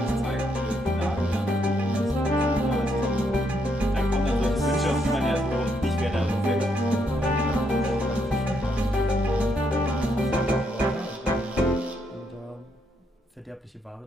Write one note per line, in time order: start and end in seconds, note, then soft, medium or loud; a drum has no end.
0.00 0.18 A#3 medium
0.00 0.18 A#4 medium
0.00 0.18 D5 medium
0.08 0.80 C2 medium
0.08 0.24 A#2 medium
0.08 0.24 A#3 loud
0.08 cowbell medium
0.08 high conga medium
0.08 low timbale medium
0.08 low agogo medium
0.08 short guiro medium
0.08 maracas medium
0.23 0.53 C3 medium
0.23 0.49 G3 medium
0.23 0.53 C4 medium
0.23 0.49 G4 medium
0.23 0.49 G5 medium
0.23 cowbell medium
0.23 short guiro medium
0.23 maracas soft
0.39 cowbell loud
0.39 high conga soft
0.39 low agogo loud
0.39 long guiro medium
0.39 claves medium
0.39 maracas medium
0.55 0.80 A#3 medium
0.55 0.80 A#4 medium
0.55 0.81 C5 medium
0.55 high conga soft
0.55 low agogo medium
0.55 maracas medium
0.70 cowbell medium
0.70 high conga medium
0.70 low timbale medium
0.70 short guiro medium
0.70 maracas medium
0.85 1.15 E2 medium
0.85 1.11 G3 loud
0.85 1.11 G4 medium
0.85 1.11 G5 medium
0.85 high conga loud
0.85 short guiro medium
0.85 maracas soft
1.01 cowbell loud
1.01 high conga soft
1.01 low conga medium
1.01 high timbale loud
1.01 low agogo loud
1.01 long guiro medium
1.01 claves medium
1.01 maracas medium
1.16 1.31 F2 medium
1.16 1.42 A#3 medium
1.16 1.42 A#4 medium
1.16 1.42 C5 medium
1.16 high conga soft
1.16 low conga medium
1.16 low timbale medium
1.32 2.04 G2 medium
1.32 cowbell medium
1.32 high conga medium
1.32 low agogo loud
1.32 short guiro medium
1.32 claves medium
1.32 maracas medium
1.47 1.77 G2 medium
1.47 1.60 G3 medium
1.47 1.77 G3 medium
1.47 1.60 G4 medium
1.47 1.60 G5 medium
1.47 cowbell medium
1.47 high conga soft
1.47 low timbale medium
1.47 low agogo medium
1.47 short guiro medium
1.47 maracas soft
1.63 1.89 G3 medium
1.63 1.89 G4 medium
1.63 1.89 G5 medium
1.63 high conga soft
1.63 low agogo medium
1.63 long guiro medium
1.63 maracas medium
1.79 2.10 A#2 medium
1.79 2.10 A#3 loud
1.79 high conga soft
1.79 low agogo loud
1.79 claves medium
1.94 2.19 A#3 medium
1.94 2.20 A#4 medium
1.94 2.20 D5 medium
1.94 high conga medium
1.94 low timbale medium
1.94 short guiro medium
1.94 maracas medium
2.09 2.53 D2 medium
2.09 2.25 C3 medium
2.09 2.25 C4 loud
2.09 short guiro medium
2.09 maracas soft
2.25 2.55 D3 medium
2.25 2.38 G3 medium
2.25 2.55 D4 loud
2.25 2.38 G4 medium
2.25 2.39 G5 medium
2.25 high conga soft
2.25 low agogo medium
2.25 long guiro medium
2.25 maracas medium
2.40 2.66 A#3 medium
2.40 2.66 A#4 medium
2.40 2.66 D5 medium
2.40 high conga soft
2.40 low agogo loud
2.40 claves medium
2.40 maracas medium
2.56 3.28 C2 medium
2.56 2.72 C3 medium
2.56 2.72 C4 loud
2.56 high conga medium
2.56 low timbale medium
2.56 low agogo medium
2.56 short guiro medium
2.56 maracas medium
2.71 2.88 A#2 medium
2.71 2.97 G3 medium
2.71 2.88 A#3 loud
2.71 2.97 G4 medium
2.71 2.97 G5 medium
2.71 high conga medium
2.71 short guiro medium
2.71 maracas soft
2.87 3.02 A#2 medium
2.87 3.03 A#3 loud
2.87 high conga soft
2.87 low agogo loud
2.87 long guiro medium
2.87 claves medium
2.87 maracas medium
3.02 3.50 G2 medium
3.02 3.50 G3 medium
3.02 3.28 A#3 medium
3.02 3.28 A#4 medium
3.02 3.28 C5 medium
3.02 high conga soft
3.02 low agogo medium
3.02 maracas medium
3.18 high conga loud
3.18 low timbale medium
3.18 short guiro medium
3.18 maracas medium
3.33 3.77 C2 loud
3.33 3.59 G3 loud
3.33 3.59 G4 medium
3.33 3.59 G5 medium
3.33 high conga loud
3.33 short guiro medium
3.33 maracas soft
3.49 high conga soft
3.49 low conga loud
3.49 low agogo loud
3.49 long guiro medium
3.49 claves medium
3.49 maracas medium
3.64 3.90 A#3 medium
3.64 3.90 A#4 medium
3.64 3.90 C5 medium
3.64 high conga soft
3.64 maracas medium
3.80 4.52 G1 loud
3.80 high conga medium
3.80 low timbale medium
3.80 low agogo loud
3.80 short guiro medium
3.80 claves medium
3.80 maracas medium
3.96 4.25 G2 medium
3.96 4.09 G3 medium
3.96 4.25 G3 loud
3.96 4.09 G4 medium
3.96 4.09 G5 medium
3.96 high conga soft
3.96 low agogo medium
3.96 short guiro medium
3.96 maracas soft
4.12 4.37 G3 medium
4.12 4.37 G4 medium
4.12 4.37 G5 medium
4.12 low agogo loud
4.12 long guiro medium
4.12 maracas medium
4.27 4.56 A#2 medium
4.27 4.57 A#3 loud
4.27 high conga soft
4.27 low agogo loud
4.27 claves medium
4.27 maracas medium
4.43 4.68 A#3 medium
4.43 4.68 A#4 medium
4.43 4.69 D5 medium
4.43 high conga loud
4.43 low timbale medium
4.43 short guiro medium
4.43 maracas medium
4.58 5.01 D2 loud
4.58 4.87 D3 medium
4.58 4.87 D4 loud
4.58 short guiro medium
4.58 maracas soft
4.73 4.86 G3 medium
4.73 4.86 G4 medium
4.73 4.87 G5 medium
4.73 high conga soft
4.73 low agogo medium
4.73 long guiro medium
4.73 maracas medium
4.88 4.96 D3 medium
4.88 5.15 A#3 medium
4.88 4.97 D4 loud
4.88 5.15 A#4 medium
4.88 5.16 D5 medium
4.88 high conga soft
4.88 low agogo loud
4.88 claves medium
4.88 maracas medium
5.04 5.77 C2 medium
5.04 5.13 D3 medium
5.04 5.13 D4 loud
5.04 high conga medium
5.04 low timbale medium
5.04 low agogo medium
5.04 short guiro medium
5.04 maracas medium
5.20 5.50 E3 medium
5.20 5.46 G3 medium
5.20 5.50 E4 loud
5.20 5.46 G4 medium
5.20 5.46 G5 medium
5.20 high conga medium
5.20 short guiro medium
5.20 maracas soft
5.35 low agogo loud
5.35 long guiro medium
5.35 claves medium
5.35 maracas medium
5.51 5.77 A#3 medium
5.51 5.77 A#4 medium
5.51 5.77 C5 medium
5.51 high conga soft
5.51 low agogo medium
5.67 high conga medium
5.67 low timbale medium
5.67 short guiro medium
5.67 maracas medium
5.82 6.11 E2 medium
5.82 6.08 G3 medium
5.82 6.08 G4 medium
5.82 6.08 G5 medium
5.82 high conga loud
5.82 short guiro medium
5.82 maracas soft
5.98 high conga soft
5.98 low conga medium
5.98 low agogo loud
5.98 long guiro medium
5.98 claves medium
5.98 maracas medium
6.13 6.28 F2 medium
6.13 6.39 A#3 medium
6.13 6.39 A#4 medium
6.13 6.39 C5 medium
6.13 high conga soft
6.13 low conga medium
6.13 high timbale medium
6.29 7.01 G2 medium
6.29 high conga medium
6.29 low agogo loud
6.29 short guiro medium
6.29 claves medium
6.29 maracas medium
6.44 6.74 G2 medium
6.44 6.73 G3 medium
6.44 6.57 G3 medium
6.44 6.58 G4 medium
6.44 6.58 G5 medium
6.44 high conga soft
6.44 low timbale loud
6.44 low agogo medium
6.44 short guiro medium
6.44 maracas soft
6.59 6.86 G3 medium
6.59 6.86 G4 medium
6.59 6.87 G5 medium
6.59 cowbell loud
6.59 high conga soft
6.59 low agogo medium
6.59 long guiro medium
6.59 maracas medium
6.75 7.06 A#2 medium
6.75 7.05 A#3 loud
6.75 low agogo loud
6.75 claves medium
6.75 maracas medium
6.91 7.17 A#3 medium
6.91 7.17 A#4 medium
6.91 7.18 D5 medium
6.91 cowbell medium
6.91 high conga medium
6.91 low timbale medium
6.91 short guiro medium
6.91 maracas medium
7.06 7.50 D2 loud
7.06 7.22 C3 medium
7.06 7.21 C4 loud
7.06 short guiro medium
7.06 maracas soft
7.22 7.52 D3 medium
7.22 7.35 G3 medium
7.22 7.51 D4 loud
7.22 7.36 G4 medium
7.22 7.36 G5 medium
7.22 cowbell loud
7.22 high conga soft
7.22 low agogo medium
7.22 long guiro medium
7.22 maracas medium
7.38 7.63 A#3 medium
7.38 7.64 A#4 medium
7.38 7.64 D5 medium
7.38 low agogo loud
7.38 claves medium
7.38 maracas medium
7.53 8.25 C2 medium
7.53 7.69 C3 medium
7.53 7.68 C4 loud
7.53 cowbell medium
7.53 high conga medium
7.53 low timbale medium
7.53 low agogo medium
7.53 short guiro medium
7.53 maracas medium
7.68 7.84 A#2 medium
7.68 7.95 G3 loud
7.68 7.83 A#3 loud
7.68 7.95 G4 medium
7.68 7.95 G5 loud
7.68 cowbell medium
7.68 high conga medium
7.68 short guiro medium
7.68 maracas soft
7.84 8.00 A#2 medium
7.84 7.99 A#3 loud
7.84 cowbell loud
7.84 high conga soft
7.84 low agogo loud
7.84 long guiro medium
7.84 claves medium
7.84 maracas medium
7.99 8.44 G2 medium
7.99 8.43 G3 medium
7.99 8.26 A#3 medium
7.99 8.26 A#4 medium
7.99 8.26 C5 medium
7.99 high conga soft
7.99 low agogo medium
7.99 maracas medium
8.15 cowbell medium
8.15 high conga loud
8.15 low timbale medium
8.15 short guiro medium
8.15 maracas medium
8.31 8.60 C2 medium
8.31 8.56 G3 loud
8.31 8.57 G4 loud
8.31 8.57 G5 loud
8.31 high conga loud
8.31 short guiro medium
8.31 maracas soft
8.46 cowbell loud
8.46 high conga soft
8.46 low conga medium
8.46 low agogo loud
8.46 long guiro medium
8.46 claves medium
8.46 maracas medium
8.62 8.77 A1 medium
8.62 8.88 A#3 medium
8.62 8.88 A#4 medium
8.62 8.88 C5 medium
8.62 high conga soft
8.62 low conga medium
8.77 9.50 G1 medium
8.77 cowbell medium
8.77 high conga medium
8.77 low timbale medium
8.77 low agogo loud
8.77 short guiro medium
8.77 claves medium
8.77 maracas medium
8.93 9.23 G2 medium
8.93 9.06 G3 medium
8.93 9.23 G3 loud
8.93 9.06 G4 loud
8.93 9.06 G5 medium
8.93 cowbell medium
8.93 high conga soft
8.93 low agogo medium
8.93 short guiro medium
8.93 maracas soft
9.09 9.34 G3 medium
9.09 9.35 G4 medium
9.09 9.35 G5 medium
9.09 cowbell loud
9.09 high conga soft
9.09 low agogo medium
9.09 long guiro medium
9.09 maracas medium
9.25 9.54 A#2 medium
9.25 9.54 A#3 medium
9.25 high conga soft
9.25 low agogo loud
9.25 claves medium
9.40 9.66 A#3 medium
9.40 9.66 A#4 medium
9.40 9.66 D5 medium
9.40 cowbell medium
9.40 high conga medium
9.40 low timbale medium
9.40 short guiro medium
9.40 maracas medium
9.56 9.99 D2 loud
9.56 9.70 D3 medium
9.56 9.70 D4 loud
9.56 short guiro medium
9.56 maracas soft
9.71 9.86 D3 medium
9.71 9.84 G3 medium
9.71 9.86 D4 loud
9.71 9.84 G4 medium
9.71 9.84 G5 medium
9.71 cowbell loud
9.71 high conga soft
9.71 low agogo medium
9.71 long guiro medium
9.71 maracas medium
9.86 10.03 C3 medium
9.86 10.12 A#3 medium
9.86 10.02 C4 loud
9.86 10.12 A#4 medium
9.86 10.12 D5 medium
9.86 high conga soft
9.86 low agogo loud
9.86 claves medium
9.86 maracas medium
10.01 10.31 C2 medium
10.01 10.18 A#2 medium
10.01 10.17 A#3 medium
10.01 cowbell medium
10.01 high conga medium
10.01 low timbale medium
10.01 low agogo medium
10.01 short guiro medium
10.01 maracas medium
10.17 10.32 C3 medium
10.17 10.30 G3 medium
10.17 10.33 C4 medium
10.17 10.30 G4 loud
10.17 10.30 G5 medium
10.17 cowbell medium
10.17 high conga medium
10.17 short guiro medium
10.17 maracas soft
10.32 10.45 C2 loud
10.32 10.40 C3 loud
10.32 10.40 E3 loud
10.32 10.41 G3 loud
10.32 10.43 G4 loud
10.32 10.43 A#4 loud
10.32 10.43 C5 loud
10.32 cowbell loud
10.32 high conga loud
10.32 high timbale loud
10.32 long guiro loud
10.32 claves loud
10.32 maracas loud
10.48 10.60 C2 loud
10.48 10.56 C3 loud
10.48 10.56 E3 medium
10.48 10.56 G3 medium
10.48 10.58 G4 loud
10.48 10.58 A#4 loud
10.48 10.58 C5 loud
10.48 cowbell loud
10.48 high conga loud
10.48 high timbale loud
10.48 long guiro loud
10.48 claves loud
10.48 maracas loud
10.79 10.91 C2 loud
10.79 10.87 C3 loud
10.79 10.87 E3 loud
10.79 10.87 G3 loud
10.79 10.90 G4 medium
10.79 10.90 A#4 medium
10.79 10.90 C5 loud
10.79 cowbell loud
10.79 high conga loud
10.79 high timbale loud
10.79 long guiro loud
10.79 claves loud
10.79 maracas loud
11.26 11.38 C2 medium
11.26 11.34 C3 medium
11.26 11.34 E3 loud
11.26 11.34 G3 loud
11.26 11.36 G4 loud
11.26 11.36 A#4 loud
11.26 11.36 C5 loud
11.26 cowbell loud
11.26 high conga loud
11.26 high timbale loud
11.26 long guiro loud
11.26 claves loud
11.26 maracas medium
11.57 11.72 F1 loud
11.57 11.72 F3 loud
11.57 11.72 C4 medium
11.57 11.72 E4 medium
11.57 11.72 F4 medium
11.57 11.72 F4 loud
11.57 11.72 A4 medium
11.57 11.72 C5 loud
11.57 low bongo loud
11.57 low conga loud
11.57 low timbale loud
11.57 long guiro loud
11.57 claves loud
11.57 maracas loud